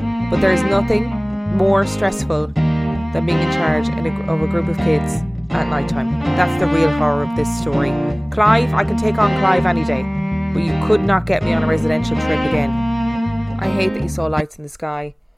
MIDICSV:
0, 0, Header, 1, 4, 480
1, 0, Start_track
1, 0, Key_signature, -3, "major"
1, 0, Tempo, 738007
1, 1668, Time_signature, 4, 2, 24, 8
1, 9372, End_track
2, 0, Start_track
2, 0, Title_t, "Cello"
2, 0, Program_c, 0, 42
2, 0, Note_on_c, 0, 58, 74
2, 243, Note_on_c, 0, 60, 86
2, 252, Note_off_c, 0, 58, 0
2, 477, Note_on_c, 0, 58, 85
2, 487, Note_off_c, 0, 60, 0
2, 720, Note_on_c, 0, 56, 73
2, 730, Note_off_c, 0, 58, 0
2, 1434, Note_off_c, 0, 56, 0
2, 1677, Note_on_c, 0, 58, 79
2, 1896, Note_off_c, 0, 58, 0
2, 1912, Note_on_c, 0, 58, 76
2, 2133, Note_off_c, 0, 58, 0
2, 2153, Note_on_c, 0, 60, 89
2, 2396, Note_on_c, 0, 58, 83
2, 2405, Note_off_c, 0, 60, 0
2, 2635, Note_on_c, 0, 55, 74
2, 2645, Note_off_c, 0, 58, 0
2, 3351, Note_off_c, 0, 55, 0
2, 3591, Note_on_c, 0, 58, 64
2, 3813, Note_off_c, 0, 58, 0
2, 3828, Note_on_c, 0, 58, 68
2, 4035, Note_on_c, 0, 62, 56
2, 4044, Note_off_c, 0, 58, 0
2, 4067, Note_on_c, 0, 60, 78
2, 4077, Note_off_c, 0, 62, 0
2, 4299, Note_off_c, 0, 60, 0
2, 4303, Note_on_c, 0, 62, 92
2, 4540, Note_on_c, 0, 58, 80
2, 4550, Note_off_c, 0, 62, 0
2, 5263, Note_off_c, 0, 58, 0
2, 5515, Note_on_c, 0, 58, 79
2, 5621, Note_off_c, 0, 58, 0
2, 5756, Note_on_c, 0, 58, 75
2, 5995, Note_on_c, 0, 60, 83
2, 6005, Note_off_c, 0, 58, 0
2, 6233, Note_on_c, 0, 58, 83
2, 6243, Note_off_c, 0, 60, 0
2, 6476, Note_on_c, 0, 55, 80
2, 6486, Note_off_c, 0, 58, 0
2, 7191, Note_off_c, 0, 55, 0
2, 7434, Note_on_c, 0, 58, 74
2, 7653, Note_off_c, 0, 58, 0
2, 7678, Note_on_c, 0, 58, 76
2, 7918, Note_on_c, 0, 60, 86
2, 7928, Note_off_c, 0, 58, 0
2, 8160, Note_on_c, 0, 58, 94
2, 8169, Note_off_c, 0, 60, 0
2, 9113, Note_off_c, 0, 58, 0
2, 9352, Note_on_c, 0, 58, 78
2, 9372, Note_off_c, 0, 58, 0
2, 9372, End_track
3, 0, Start_track
3, 0, Title_t, "Steel-string acoustic guitar"
3, 0, Program_c, 1, 25
3, 0, Note_on_c, 1, 56, 44
3, 1, Note_on_c, 1, 60, 48
3, 116, Note_off_c, 1, 56, 0
3, 124, Note_on_c, 1, 56, 40
3, 134, Note_off_c, 1, 60, 0
3, 142, Note_on_c, 1, 60, 45
3, 213, Note_off_c, 1, 56, 0
3, 218, Note_off_c, 1, 60, 0
3, 221, Note_on_c, 1, 56, 66
3, 226, Note_on_c, 1, 60, 73
3, 230, Note_on_c, 1, 63, 77
3, 232, Note_on_c, 1, 70, 86
3, 452, Note_off_c, 1, 56, 0
3, 460, Note_on_c, 1, 56, 46
3, 467, Note_off_c, 1, 60, 0
3, 469, Note_off_c, 1, 63, 0
3, 470, Note_off_c, 1, 70, 0
3, 477, Note_on_c, 1, 60, 61
3, 595, Note_off_c, 1, 56, 0
3, 603, Note_on_c, 1, 56, 44
3, 613, Note_off_c, 1, 60, 0
3, 620, Note_on_c, 1, 60, 51
3, 790, Note_off_c, 1, 56, 0
3, 799, Note_off_c, 1, 60, 0
3, 845, Note_on_c, 1, 56, 40
3, 863, Note_on_c, 1, 60, 41
3, 1031, Note_off_c, 1, 56, 0
3, 1040, Note_off_c, 1, 60, 0
3, 1083, Note_on_c, 1, 56, 42
3, 1103, Note_on_c, 1, 60, 52
3, 1175, Note_off_c, 1, 56, 0
3, 1179, Note_off_c, 1, 60, 0
3, 1182, Note_on_c, 1, 56, 67
3, 1187, Note_on_c, 1, 60, 67
3, 1192, Note_on_c, 1, 63, 70
3, 1195, Note_on_c, 1, 70, 70
3, 1411, Note_off_c, 1, 56, 0
3, 1419, Note_on_c, 1, 56, 60
3, 1427, Note_off_c, 1, 60, 0
3, 1430, Note_off_c, 1, 63, 0
3, 1432, Note_off_c, 1, 70, 0
3, 1438, Note_on_c, 1, 60, 66
3, 1554, Note_off_c, 1, 56, 0
3, 1562, Note_on_c, 1, 56, 34
3, 1572, Note_off_c, 1, 60, 0
3, 1580, Note_on_c, 1, 60, 36
3, 1662, Note_on_c, 1, 51, 68
3, 1663, Note_off_c, 1, 56, 0
3, 1665, Note_off_c, 1, 60, 0
3, 1667, Note_on_c, 1, 55, 66
3, 1668, Note_on_c, 1, 58, 73
3, 1671, Note_on_c, 1, 63, 77
3, 1675, Note_on_c, 1, 67, 74
3, 1892, Note_off_c, 1, 51, 0
3, 1900, Note_on_c, 1, 51, 44
3, 1907, Note_off_c, 1, 55, 0
3, 1908, Note_off_c, 1, 58, 0
3, 1909, Note_off_c, 1, 63, 0
3, 1911, Note_off_c, 1, 67, 0
3, 1919, Note_on_c, 1, 55, 49
3, 2037, Note_off_c, 1, 51, 0
3, 2044, Note_on_c, 1, 51, 39
3, 2054, Note_off_c, 1, 55, 0
3, 2062, Note_on_c, 1, 55, 44
3, 2131, Note_off_c, 1, 51, 0
3, 2134, Note_off_c, 1, 55, 0
3, 2139, Note_on_c, 1, 51, 69
3, 2142, Note_on_c, 1, 55, 78
3, 2145, Note_on_c, 1, 58, 70
3, 2150, Note_on_c, 1, 63, 79
3, 2151, Note_on_c, 1, 67, 75
3, 2375, Note_off_c, 1, 51, 0
3, 2382, Note_on_c, 1, 51, 52
3, 2385, Note_off_c, 1, 55, 0
3, 2387, Note_off_c, 1, 58, 0
3, 2389, Note_off_c, 1, 63, 0
3, 2390, Note_off_c, 1, 67, 0
3, 2400, Note_on_c, 1, 55, 54
3, 2520, Note_off_c, 1, 51, 0
3, 2528, Note_on_c, 1, 51, 42
3, 2538, Note_off_c, 1, 55, 0
3, 2547, Note_on_c, 1, 55, 49
3, 2712, Note_off_c, 1, 51, 0
3, 2722, Note_off_c, 1, 55, 0
3, 2767, Note_on_c, 1, 51, 40
3, 2785, Note_on_c, 1, 55, 48
3, 2952, Note_off_c, 1, 51, 0
3, 2961, Note_off_c, 1, 55, 0
3, 3005, Note_on_c, 1, 51, 39
3, 3022, Note_on_c, 1, 55, 50
3, 3097, Note_off_c, 1, 51, 0
3, 3101, Note_off_c, 1, 55, 0
3, 3105, Note_on_c, 1, 51, 59
3, 3108, Note_on_c, 1, 55, 67
3, 3112, Note_on_c, 1, 58, 73
3, 3114, Note_on_c, 1, 63, 75
3, 3119, Note_on_c, 1, 67, 73
3, 3332, Note_off_c, 1, 51, 0
3, 3339, Note_on_c, 1, 51, 51
3, 3348, Note_off_c, 1, 55, 0
3, 3350, Note_off_c, 1, 58, 0
3, 3351, Note_off_c, 1, 63, 0
3, 3353, Note_off_c, 1, 67, 0
3, 3358, Note_on_c, 1, 55, 60
3, 3473, Note_off_c, 1, 51, 0
3, 3481, Note_on_c, 1, 51, 30
3, 3492, Note_off_c, 1, 55, 0
3, 3500, Note_on_c, 1, 55, 40
3, 3577, Note_on_c, 1, 46, 63
3, 3579, Note_off_c, 1, 51, 0
3, 3581, Note_off_c, 1, 55, 0
3, 3582, Note_on_c, 1, 50, 61
3, 3584, Note_on_c, 1, 53, 74
3, 3586, Note_on_c, 1, 58, 60
3, 3589, Note_on_c, 1, 62, 78
3, 3591, Note_on_c, 1, 70, 83
3, 3811, Note_off_c, 1, 46, 0
3, 3819, Note_on_c, 1, 46, 40
3, 3821, Note_off_c, 1, 50, 0
3, 3825, Note_off_c, 1, 53, 0
3, 3827, Note_off_c, 1, 58, 0
3, 3828, Note_off_c, 1, 62, 0
3, 3829, Note_off_c, 1, 70, 0
3, 3829, Note_on_c, 1, 50, 48
3, 3837, Note_on_c, 1, 53, 48
3, 3956, Note_off_c, 1, 46, 0
3, 3964, Note_on_c, 1, 46, 34
3, 3966, Note_off_c, 1, 50, 0
3, 3973, Note_on_c, 1, 50, 48
3, 3976, Note_off_c, 1, 53, 0
3, 3983, Note_on_c, 1, 53, 47
3, 4055, Note_off_c, 1, 46, 0
3, 4057, Note_off_c, 1, 50, 0
3, 4060, Note_off_c, 1, 53, 0
3, 4063, Note_on_c, 1, 46, 72
3, 4064, Note_on_c, 1, 50, 68
3, 4068, Note_on_c, 1, 53, 73
3, 4069, Note_on_c, 1, 58, 70
3, 4073, Note_on_c, 1, 62, 78
3, 4075, Note_on_c, 1, 70, 72
3, 4289, Note_off_c, 1, 46, 0
3, 4297, Note_on_c, 1, 46, 47
3, 4301, Note_off_c, 1, 50, 0
3, 4307, Note_off_c, 1, 53, 0
3, 4308, Note_off_c, 1, 58, 0
3, 4309, Note_on_c, 1, 50, 57
3, 4310, Note_off_c, 1, 62, 0
3, 4311, Note_off_c, 1, 70, 0
3, 4316, Note_on_c, 1, 53, 57
3, 4434, Note_off_c, 1, 46, 0
3, 4441, Note_on_c, 1, 46, 45
3, 4444, Note_off_c, 1, 50, 0
3, 4452, Note_off_c, 1, 53, 0
3, 4452, Note_on_c, 1, 50, 42
3, 4459, Note_on_c, 1, 53, 43
3, 4628, Note_off_c, 1, 46, 0
3, 4634, Note_off_c, 1, 50, 0
3, 4638, Note_off_c, 1, 53, 0
3, 4682, Note_on_c, 1, 46, 38
3, 4694, Note_on_c, 1, 50, 37
3, 4701, Note_on_c, 1, 53, 43
3, 4869, Note_off_c, 1, 46, 0
3, 4875, Note_off_c, 1, 50, 0
3, 4878, Note_off_c, 1, 53, 0
3, 4924, Note_on_c, 1, 46, 39
3, 4933, Note_on_c, 1, 50, 42
3, 4942, Note_on_c, 1, 53, 49
3, 5014, Note_off_c, 1, 46, 0
3, 5017, Note_off_c, 1, 50, 0
3, 5019, Note_off_c, 1, 53, 0
3, 5021, Note_on_c, 1, 46, 66
3, 5025, Note_on_c, 1, 50, 68
3, 5027, Note_on_c, 1, 53, 70
3, 5029, Note_on_c, 1, 58, 71
3, 5032, Note_on_c, 1, 62, 67
3, 5035, Note_on_c, 1, 70, 81
3, 5250, Note_off_c, 1, 46, 0
3, 5258, Note_on_c, 1, 46, 56
3, 5261, Note_off_c, 1, 50, 0
3, 5267, Note_off_c, 1, 53, 0
3, 5268, Note_off_c, 1, 58, 0
3, 5269, Note_off_c, 1, 62, 0
3, 5269, Note_on_c, 1, 50, 64
3, 5271, Note_off_c, 1, 70, 0
3, 5277, Note_on_c, 1, 53, 59
3, 5396, Note_off_c, 1, 46, 0
3, 5404, Note_on_c, 1, 46, 31
3, 5407, Note_off_c, 1, 50, 0
3, 5414, Note_off_c, 1, 53, 0
3, 5414, Note_on_c, 1, 50, 39
3, 5421, Note_on_c, 1, 53, 35
3, 5493, Note_off_c, 1, 50, 0
3, 5496, Note_on_c, 1, 51, 67
3, 5498, Note_off_c, 1, 53, 0
3, 5500, Note_on_c, 1, 55, 64
3, 5502, Note_on_c, 1, 58, 66
3, 5503, Note_off_c, 1, 46, 0
3, 5507, Note_on_c, 1, 63, 72
3, 5509, Note_on_c, 1, 67, 78
3, 5730, Note_off_c, 1, 51, 0
3, 5738, Note_on_c, 1, 51, 46
3, 5743, Note_off_c, 1, 55, 0
3, 5744, Note_off_c, 1, 58, 0
3, 5747, Note_off_c, 1, 63, 0
3, 5748, Note_off_c, 1, 67, 0
3, 5759, Note_on_c, 1, 55, 53
3, 5874, Note_off_c, 1, 51, 0
3, 5882, Note_on_c, 1, 51, 41
3, 5893, Note_off_c, 1, 55, 0
3, 5901, Note_on_c, 1, 55, 43
3, 5974, Note_off_c, 1, 51, 0
3, 5978, Note_off_c, 1, 55, 0
3, 5982, Note_on_c, 1, 51, 64
3, 5986, Note_on_c, 1, 55, 77
3, 5988, Note_on_c, 1, 58, 78
3, 5993, Note_on_c, 1, 63, 74
3, 5995, Note_on_c, 1, 67, 80
3, 6211, Note_off_c, 1, 51, 0
3, 6219, Note_on_c, 1, 51, 49
3, 6226, Note_off_c, 1, 55, 0
3, 6227, Note_off_c, 1, 58, 0
3, 6229, Note_off_c, 1, 63, 0
3, 6230, Note_off_c, 1, 67, 0
3, 6238, Note_on_c, 1, 55, 54
3, 6353, Note_off_c, 1, 51, 0
3, 6361, Note_on_c, 1, 51, 37
3, 6372, Note_off_c, 1, 55, 0
3, 6380, Note_on_c, 1, 55, 42
3, 6548, Note_off_c, 1, 51, 0
3, 6557, Note_off_c, 1, 55, 0
3, 6600, Note_on_c, 1, 51, 36
3, 6618, Note_on_c, 1, 55, 45
3, 6787, Note_off_c, 1, 51, 0
3, 6796, Note_off_c, 1, 55, 0
3, 6842, Note_on_c, 1, 51, 39
3, 6860, Note_on_c, 1, 55, 57
3, 6932, Note_off_c, 1, 51, 0
3, 6937, Note_off_c, 1, 55, 0
3, 6940, Note_on_c, 1, 51, 62
3, 6945, Note_on_c, 1, 55, 70
3, 6947, Note_on_c, 1, 58, 71
3, 6951, Note_on_c, 1, 63, 63
3, 6954, Note_on_c, 1, 67, 71
3, 7169, Note_off_c, 1, 51, 0
3, 7177, Note_on_c, 1, 51, 53
3, 7185, Note_off_c, 1, 55, 0
3, 7186, Note_off_c, 1, 58, 0
3, 7188, Note_off_c, 1, 63, 0
3, 7190, Note_off_c, 1, 67, 0
3, 7197, Note_on_c, 1, 55, 65
3, 7315, Note_off_c, 1, 51, 0
3, 7323, Note_on_c, 1, 51, 33
3, 7333, Note_off_c, 1, 55, 0
3, 7341, Note_on_c, 1, 55, 37
3, 7418, Note_off_c, 1, 55, 0
3, 7420, Note_on_c, 1, 56, 67
3, 7422, Note_off_c, 1, 51, 0
3, 7426, Note_on_c, 1, 60, 63
3, 7430, Note_on_c, 1, 63, 65
3, 7433, Note_on_c, 1, 70, 74
3, 7652, Note_off_c, 1, 56, 0
3, 7660, Note_on_c, 1, 56, 47
3, 7665, Note_off_c, 1, 60, 0
3, 7668, Note_off_c, 1, 63, 0
3, 7669, Note_off_c, 1, 70, 0
3, 7680, Note_on_c, 1, 60, 53
3, 7797, Note_off_c, 1, 56, 0
3, 7805, Note_on_c, 1, 56, 43
3, 7817, Note_off_c, 1, 60, 0
3, 7824, Note_on_c, 1, 60, 46
3, 7895, Note_off_c, 1, 56, 0
3, 7900, Note_off_c, 1, 60, 0
3, 7903, Note_on_c, 1, 56, 62
3, 7908, Note_on_c, 1, 60, 66
3, 7912, Note_on_c, 1, 63, 80
3, 7916, Note_on_c, 1, 70, 73
3, 8132, Note_off_c, 1, 56, 0
3, 8139, Note_on_c, 1, 56, 57
3, 8147, Note_off_c, 1, 60, 0
3, 8149, Note_off_c, 1, 63, 0
3, 8151, Note_off_c, 1, 70, 0
3, 8158, Note_on_c, 1, 60, 64
3, 8277, Note_off_c, 1, 56, 0
3, 8285, Note_on_c, 1, 56, 41
3, 8296, Note_off_c, 1, 60, 0
3, 8306, Note_on_c, 1, 60, 49
3, 8470, Note_off_c, 1, 56, 0
3, 8480, Note_off_c, 1, 60, 0
3, 8526, Note_on_c, 1, 56, 36
3, 8544, Note_on_c, 1, 60, 46
3, 8710, Note_off_c, 1, 56, 0
3, 8719, Note_off_c, 1, 60, 0
3, 8763, Note_on_c, 1, 56, 55
3, 8783, Note_on_c, 1, 60, 51
3, 8853, Note_off_c, 1, 56, 0
3, 8860, Note_off_c, 1, 60, 0
3, 8861, Note_on_c, 1, 56, 66
3, 8868, Note_on_c, 1, 60, 81
3, 8870, Note_on_c, 1, 63, 74
3, 8874, Note_on_c, 1, 70, 78
3, 9092, Note_off_c, 1, 56, 0
3, 9100, Note_on_c, 1, 56, 55
3, 9107, Note_off_c, 1, 60, 0
3, 9108, Note_off_c, 1, 63, 0
3, 9110, Note_off_c, 1, 70, 0
3, 9118, Note_on_c, 1, 60, 69
3, 9304, Note_off_c, 1, 56, 0
3, 9313, Note_off_c, 1, 60, 0
3, 9346, Note_on_c, 1, 51, 61
3, 9348, Note_on_c, 1, 55, 71
3, 9351, Note_on_c, 1, 58, 73
3, 9372, Note_off_c, 1, 51, 0
3, 9372, Note_off_c, 1, 55, 0
3, 9372, Note_off_c, 1, 58, 0
3, 9372, End_track
4, 0, Start_track
4, 0, Title_t, "Fingered electric bass"
4, 0, Program_c, 2, 33
4, 131, Note_on_c, 2, 34, 72
4, 210, Note_off_c, 2, 34, 0
4, 226, Note_on_c, 2, 39, 82
4, 424, Note_off_c, 2, 39, 0
4, 468, Note_on_c, 2, 36, 84
4, 862, Note_off_c, 2, 36, 0
4, 948, Note_on_c, 2, 32, 83
4, 1342, Note_off_c, 2, 32, 0
4, 1429, Note_on_c, 2, 38, 79
4, 1625, Note_off_c, 2, 38, 0
4, 1667, Note_on_c, 2, 39, 92
4, 1864, Note_off_c, 2, 39, 0
4, 1907, Note_on_c, 2, 39, 84
4, 2301, Note_off_c, 2, 39, 0
4, 2387, Note_on_c, 2, 38, 75
4, 2781, Note_off_c, 2, 38, 0
4, 2866, Note_on_c, 2, 39, 75
4, 3063, Note_off_c, 2, 39, 0
4, 3109, Note_on_c, 2, 39, 79
4, 3305, Note_off_c, 2, 39, 0
4, 3346, Note_on_c, 2, 34, 75
4, 3544, Note_off_c, 2, 34, 0
4, 3586, Note_on_c, 2, 34, 86
4, 3901, Note_off_c, 2, 34, 0
4, 3970, Note_on_c, 2, 38, 82
4, 4049, Note_off_c, 2, 38, 0
4, 4068, Note_on_c, 2, 41, 66
4, 4264, Note_off_c, 2, 41, 0
4, 4306, Note_on_c, 2, 38, 73
4, 4700, Note_off_c, 2, 38, 0
4, 4787, Note_on_c, 2, 34, 81
4, 5180, Note_off_c, 2, 34, 0
4, 5267, Note_on_c, 2, 38, 81
4, 5463, Note_off_c, 2, 38, 0
4, 5506, Note_on_c, 2, 39, 85
4, 5703, Note_off_c, 2, 39, 0
4, 5745, Note_on_c, 2, 39, 71
4, 6139, Note_off_c, 2, 39, 0
4, 6227, Note_on_c, 2, 38, 77
4, 6620, Note_off_c, 2, 38, 0
4, 6708, Note_on_c, 2, 39, 79
4, 6904, Note_off_c, 2, 39, 0
4, 6948, Note_on_c, 2, 39, 80
4, 7144, Note_off_c, 2, 39, 0
4, 7185, Note_on_c, 2, 34, 77
4, 7382, Note_off_c, 2, 34, 0
4, 7423, Note_on_c, 2, 32, 96
4, 7739, Note_off_c, 2, 32, 0
4, 7806, Note_on_c, 2, 34, 73
4, 7886, Note_off_c, 2, 34, 0
4, 7904, Note_on_c, 2, 39, 73
4, 8101, Note_off_c, 2, 39, 0
4, 8144, Note_on_c, 2, 36, 79
4, 8538, Note_off_c, 2, 36, 0
4, 8623, Note_on_c, 2, 32, 79
4, 9017, Note_off_c, 2, 32, 0
4, 9104, Note_on_c, 2, 38, 75
4, 9302, Note_off_c, 2, 38, 0
4, 9343, Note_on_c, 2, 39, 88
4, 9372, Note_off_c, 2, 39, 0
4, 9372, End_track
0, 0, End_of_file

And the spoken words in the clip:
But there's nothing more stressful than being in charge of a group of kids at night time. That's the real horror of this story. Clive, I can take on Clive any day, but you could not get me on a residential trip again. I hate that you saw lights in the sky.